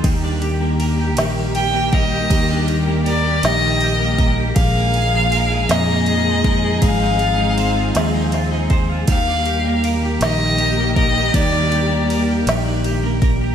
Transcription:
<<
  \new Staff \with { instrumentName = "Violin" } { \time 6/8 \key ees \major \tempo 4. = 53 r2 g''8 ees''8~ | ees''8 r8 d''8 ees''4 r8 | f''4. ees''4. | f''2 r4 |
f''4 r8 ees''4 ees''8 | d''4 r2 | }
  \new Staff \with { instrumentName = "Clean electric guitar" } { \time 6/8 \key ees \major ees16 d'16 g'16 bes16 bes'16 g'16 ees8 g'16 bes16 bes'16 g'16 | ees16 d'16 g'16 bes16 bes'16 g'16 ees8 g'16 bes16 bes'16 g'16 | bes,16 bes16 aes'16 f16 bes'16 aes'16 bes,16 bes16 aes'16 f16 bes'16 aes'16 | aes16 ees'16 f'16 ees'16 c''16 f'16 aes16 ees'16 f'16 ees'16 c''16 f'16 |
ees16 d'16 g'16 bes16 bes'16 g'16 ees8 g'16 bes16 bes'16 g'16 | ees16 d'16 g'16 bes16 bes'16 g'16 ees16 d'16 g'16 bes16 bes'16 g'16 | }
  \new Staff \with { instrumentName = "String section" } { \time 6/8 \key ees \major << { <ees g g'>2.~ | <ees g g'>2. | <f aes ees' aes'>2.~ | <f aes ees' aes'>2. |
<ees g g'>2.~ | <ees g g'>2. | } \\ { bes2.~ | bes2.~ | bes2. | c'2. |
bes2.~ | bes2. | } >> }
  \new Staff \with { instrumentName = "Fingered electric bass" } { \clef bass \time 6/8 \key ees \major ees,4. bes,,4. | ees,4. bes,,4. | bes,,4. f,4. | aes,,4. ees,4. |
ees,4. bes,,4. | ees,4. bes,,4. | }
  \new DrumStaff \with { instrumentName = "Drums" } \drummode { \time 6/8 <bd cymr>8 cymr8 cymr8 <cymr sn>8 cymr8 <bd cymr>8 | <bd cymr>8 cymr8 cymr8 <cymr sn>8 cymr8 <bd cymr>8 | <bd cymr>8 cymr8 cymr8 <cymr sn>8 cymr8 <bd cymr>8 | <bd cymr>8 cymr8 cymr8 <cymr sn>8 <cymr sn>8 <bd cymr>8 |
<bd cymr>8 cymr8 cymr8 <cymr sn>8 cymr8 <bd cymr>8 | <bd cymr>8 cymr8 cymr8 <cymr sn>8 cymr8 <bd cymr>8 | }
>>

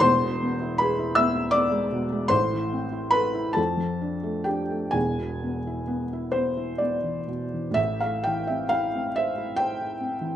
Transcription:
<<
  \new Staff \with { instrumentName = "Felt piano" } { \time 6/8 \key a \minor \tempo 4. = 46 << { c'''4 b''8 e'''8 d'''4 | c'''4 b''8 a''4 g''8 | gis''4. c''8 d''4 | e''16 f''16 g''16 e''16 f''8 e''8 g''4 | } \\ { c''4 b'8 e''8 d''4 | c''4 b'8 a'4 g'8 | gis'2~ gis'8 r8 | r2. | } >> }
  \new Staff \with { instrumentName = "Felt piano" } { \time 6/8 \key a \minor <e,, e,>16 b,16 b16 e'16 gis'16 e'16 b16 e'16 b16 gis16 b,16 gis16 | <a,, a,>16 e16 c'16 e'16 a'16 e'16 f,16 f16 d'16 a16 d'16 a16 | <e,, e,>16 b,16 b16 e'16 b16 e'16 b16 e'16 b16 e16 b,16 e16 | <a,, a,>16 a16 e16 c'16 e'16 c'16 c''16 e'16 c''16 e'16 c'16 e16 | }
>>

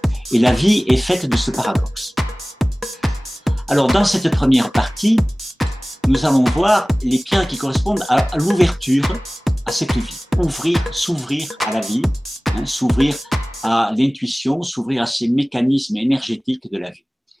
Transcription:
\new DrumStaff \with { instrumentName = "Drums" } \drummode { \time 4/4 \tempo 4 = 140 <hh bd>16 hh16 hho16 hh16 <hc hh bd ss>16 hh16 hho16 hh16 <hh bd>16 hh16 <hho ss>16 hh16 <hc hh bd>16 hh16 hho16 <hh ss>16 | <hh bd>16 hh16 hho16 hh16 <hc hh bd>16 <hh ss>16 hho16 hh16 <hh bd>16 hh16 <hho ss>16 hh16 <hc hh bd>16 hh16 hho16 hh16 | <hh bd ss>16 hh16 hho16 hh16 <hc hh bd>16 <hh ss>16 hho16 hh16 <hh bd>16 hh16 hho16 <hh ss>16 <hc hh bd>16 hh16 hho16 hh16 | <hh bd>16 hh16 hho16 hh16 <hc hh bd ss>16 hh16 hho16 hh16 <hh bd>16 <hh ss>16 hho16 hh16 <hc hh bd>16 hh16 hho16 <hh ss>16 |
<hh bd>16 hh16 hho16 hh16 <hc hh bd ss>16 hh16 hho16 hh16 <hh bd>16 hh16 <hho ss>16 hh16 <hc hh bd>16 hh16 hho16 <hh ss>16 | <hh bd>16 hh16 hho16 hh16 <hc hh bd>16 <hh ss>16 hho16 hh16 <hh bd>16 hh16 <hho ss>16 hh16 <hc hh bd>16 hh16 hho16 hh16 | <hh bd ss>16 hh16 hho16 hh16 <hc hh bd>16 <hh ss>16 hho16 hh16 hh16 hh16 hho16 <hh ss>16 <hc hh>16 hh16 hho16 hh16 | <hh bd>16 hh16 hho16 hh16 <hc hh bd ss>16 hh16 hho16 hh16 <hh bd>16 <hh ss>16 hho16 hh16 <hc hh bd>16 hh16 hho16 <hh ss>16 | }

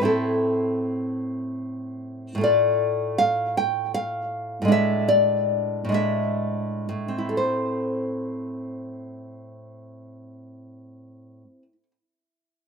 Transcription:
\new Staff \with { instrumentName = "Nylon-string guitar" } { \time 6/8 \key a \minor \tempo 4. = 45 << { a'4. r4. | d''4 f''8 g''8 f''4 | e''8 d''4 e''4. | <a, c' e' a' c''>2.~ |
<a, c' e' a' c''>2. | } \\ { <a, c' e'>2. | <a, a f'>2. | <a, gis d'>4. <a, gis d'>4. | r2. |
r2. | } >> }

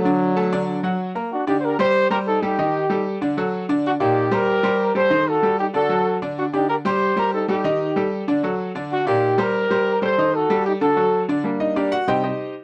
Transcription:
<<
  \new Staff \with { instrumentName = "Trombone section" } { \time 4/4 \key d \phrygian \tempo 4 = 190 << { fis2. r4 | \key g \minor fis'8 g'16. c''32 bes'8 c''4 bes'8 a'8 g'8~ | g'4. r2 r8 | fis'8 g'4 bes'2 c''8~ |
c''8 a'4 g'8 a'4. r8 | fis'8 g'8 bes'8 c''4 bes'8 a'8 g'8~ | g'4. r2 r8 | fis'8 g'4 bes'2 c''8~ |
c''8 a'4 g'8 a'4. r8 | r1 | } \\ { d2. r4 | d'8 ees'8 g'8 g'4 g'8 ees'8 ees'8~ | ees'4. r2 r8 | d'8 ees'4 g'2 a'8~ |
a'8 fis'4 ees'8 fis'4. r8 | d'8 ees'8 g'8 g'4 g'8 ees'8 ees'8~ | ees'4. r2 r8 | d'8 ees'4 g'2 a'8~ |
a'8 fis'4 ees'8 fis'4. r8 | r1 | } >> }
  \new Staff \with { instrumentName = "Grand piano" } { \time 4/4 \key d \phrygian <d d' d''>4 <a a' a''>8 <d d' d''>4 <fis fis' fis''>4 <bes bes' bes''>8 | \key g \minor r8 <d d' d''>4 <g g' c''>4 <g g' c''>4 <g g' a'>8 | <ees ees' ees''>4 <g g' a'>4 <d d' d''>8 <fis fis' a'>4 <d d' d''>8~ | <d d' d''>8 <bes, bes d''>4 <g g' c''>4 <g g' c''>4 <g g' a'>8 |
<ees ees' ees''>4 <g g' a'>4 <d d' d''>8 <fis fis' a'>4 <d d' d''>8~ | <d d' d''>8 <d d' d''>4 <g g' c''>4 <g g' c''>4 <g g' a'>8 | <ees ees' ees''>4 <g g' a'>4 <d d' d''>8 <fis fis' a'>4 <d d' d''>8~ | <d d' d''>8 <bes, bes d''>4 <g g' c''>4 <g g' c''>4 <g g' a'>8 |
<ees ees' ees''>4 <g g' a'>4 <d d' d''>8 <fis fis' a'>4 <d d' d''>8 | r8 <ees' ees''>8 <d' g' bes' d''>8 <fis' fis''>8 <g' c'' ees'' g''>8 <ees' g' c'' ees''>4 r8 | }
  \new Staff \with { instrumentName = "Grand piano" } { \clef bass \time 4/4 \key d \phrygian r1 | \key g \minor r1 | r1 | r1 |
r1 | r1 | r1 | r1 |
r1 | <g bes d'>4. r8 <c g ees'>8 r4. | }
>>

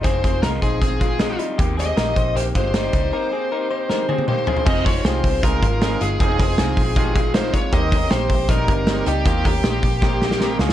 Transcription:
<<
  \new Staff \with { instrumentName = "Lead electric guitar" } { \time 4/4 \key f \minor \tempo 4 = 156 c''4 bes'8 aes'2 r8 | r8 ees''4. c''8 c''4.~ | c''2. c''4 | ees''8 des''8 c''4 bes'4. aes'8 |
aes'8 aes'2~ aes'8 c''8 des''8 | ees''4 c''4 bes'4. g'8 | g'8 g'2. r8 | }
  \new Staff \with { instrumentName = "Clean electric guitar" } { \time 4/4 \key f \minor <c' aes'>8 <c' aes'>8 <ees' bes'>8 <ees' c''>8 <c' aes'>8 <aes f'>8 <aes ees'>8 <g ees'>8 | <bes g'>8 <c' aes'>8 <ees' bes'>8 <ees' c''>8 <bes g'>8 <aes f'>8 <g ees'>8 <g ees'>8 | <ees' bes'>8 <c' aes'>8 <ees' bes'>8 <ees' c''>8 <ees' bes'>8 <c' aes'>8 <bes g'>8 <c' aes'>8 | <c' aes'>8 <ees' c''>8 <c' aes'>4 <aes f'>4. <aes f'>8 |
<c' aes'>8 <ees' c''>8 <c' aes'>4 <aes f'>4. <aes f'>8 | <bes g'>8 <des' bes'>8 <bes g'>4 <g ees'>4. <g ees'>8 | <bes g'>8 <des' bes'>8 <bes g'>4 <bes g'>4. <aes f'>8 | }
  \new Staff \with { instrumentName = "Transistor combo organ" } { \time 4/4 \key f \minor r1 | r1 | r1 | <c' ees' f' aes'>8 r8 <c' ees' f' g'>8 r8 <c' ees' f' aes'>8 r8 <c' ees' f' aes'>8 r8 |
<c' ees' f' aes'>8 r8 <c' ees' f' aes'>8 r8 <c' ees' f' g'>8 r8 <c' ees' f' bes'>8 r8 | <bes c' ees' g'>8 r8 <bes c' ees' g'>8 r8 <bes c' ees' bes'>8 r8 <bes c' ees' g'>8 r8 | <bes c' ees' f'>8 r8 <bes c' ees' g'>8 r8 <bes c' ees' g'>8 r8 <bes c' ees' bes'>8 <aes des' f' aes'>8 | }
  \new Staff \with { instrumentName = "Clean electric guitar" } { \time 4/4 \key f \minor <f, c ees aes c' f'>8 <ees aes c' f'>8 <ees aes c' f'>4. <ees aes c' f'>8 <ees aes c' f'>8 <ees aes c' f'>8 | <ees bes c' g'>8 <bes c' g'>8 <ees bes c' g'>4. <bes c' g'>8 <ees bes c' g'>8 <bes c' g'>8 | <ees bes c' g'>8 <bes c' g'>8 <ees bes c' g'>4. <bes c' g'>8 <ees bes c' g'>8 <ees aes c' f'>8 | <f, c ees aes c' f'>8 <ees aes c' f'>4 <ees aes c' f'>8 <f, c ees aes c' f'>8 <ees aes c' f'>8 <ees aes c' f'>8 <ees aes c' f'>8 |
<f, c ees aes c' f'>8 <ees aes c' f'>4 <ees aes c' f'>8 <f, c ees aes c' f'>8 <ees aes c' f'>8 <ees aes c' f'>8 <ees aes c' f'>8 | <ees bes c' g'>8 <bes c' g'>4 <bes c' g'>8 <ees bes c' g'>8 <bes c' g'>8 <ees bes c' g'>8 <bes c' g'>8 | <ees bes c' g'>8 <bes c' g'>4 <bes c' g'>8 <ees bes c' g'>8 <bes c' g'>8 <ees bes c' g'>8 <aes des' f'>8 | }
  \new Staff \with { instrumentName = "Picked electric bass" } { \clef bass \time 4/4 \key f \minor f,,8 f,,8 c,8 bes,,2 r8 | ees,4 bes,,8 bes,,8 bes,,8 g,,4 des,8 | r1 | f,,4 c,8 c,8 c,8 aes,,4 g,,8 |
f,,8 f,,8 c,8 bes,,2 r8 | ees,4 bes,,8 bes,,8 bes,,8 g,,4 des,8 | ees,8 ees,8 bes,,8 bes,,2 des,8 | }
  \new DrumStaff \with { instrumentName = "Drums" } \drummode { \time 4/4 <hh bd>8 <hh bd>8 <hh sn>8 <hh bd>8 <hh bd>8 <hh bd>8 <hh sn>8 hh8 | <hh bd>8 <hh sn>8 <hh sn>8 <hh bd>8 hh8 <hh bd>8 <hh sn>8 <hh bd>8 | r4 r4 sn8 tommh16 tommh16 toml8 tomfh16 tomfh16 | <cymc bd>8 <hho hhp bd>8 <hho hhp sn>8 <hho hhp bd>8 <hho hhp bd>8 <hho hhp bd>8 <hho hhp sn>8 <hho hhp>8 |
<hho hhp bd>8 <hho hhp bd sn>8 <hho hhp sn>8 <hho hhp bd>8 <hho hhp bd>8 <hho hhp bd>8 <hho hhp sn>8 <hho hhp bd>8 | <hho hhp bd>8 <hho hhp bd sn>8 <hho hhp sn>8 <hho hhp bd>8 <hho hhp bd>8 <hho hhp bd>8 <hho hhp sn>8 <hho hhp>8 | <hho hhp bd>8 <hho hhp bd sn>8 <hho hhp sn>8 <hho hhp bd>8 <bd sn>8 sn16 sn16 sn8 sn16 sn16 | }
>>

